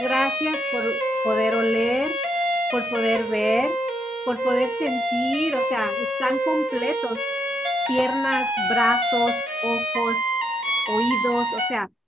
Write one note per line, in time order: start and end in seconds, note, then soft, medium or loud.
0.03 0.52 D#5 medium
0.54 1.02 C#5 medium
1.01 1.49 C5 medium
1.51 1.98 C#5 medium
2.00 2.22 C#5 medium
2.24 2.70 F5 medium
2.70 2.93 D#5 medium
2.95 3.18 C#5 medium
3.17 3.41 A#4 medium
3.41 3.88 C5 medium
3.88 4.36 A#4 medium
4.38 4.60 C5 medium
4.63 4.85 A#4 medium
4.86 5.32 F5 medium
5.33 5.56 D#5 medium
5.55 5.78 C5 medium
5.79 6.24 C#5 medium
6.26 6.71 C5 medium
6.71 7.16 A#4 medium
7.17 7.63 C#5 medium
7.65 7.88 F5 medium
7.86 8.33 A#5 medium
8.32 8.56 G#5 medium
8.57 9.03 F#5 medium
9.02 9.26 F5 medium
9.27 9.50 C#5 medium
9.49 9.95 D#5 medium
9.95 10.42 C6 medium
10.42 10.66 A#5 medium
10.65 10.88 C#6 medium
10.88 11.12 A#5 medium
11.10 11.35 C6 medium
11.34 11.59 A#5 medium
11.58 11.66 F#5 medium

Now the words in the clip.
gracias por poder oler, por poder ver, por poder sentir, o sea, están completos. Piernas, brazos, ojos, oídos, o sea,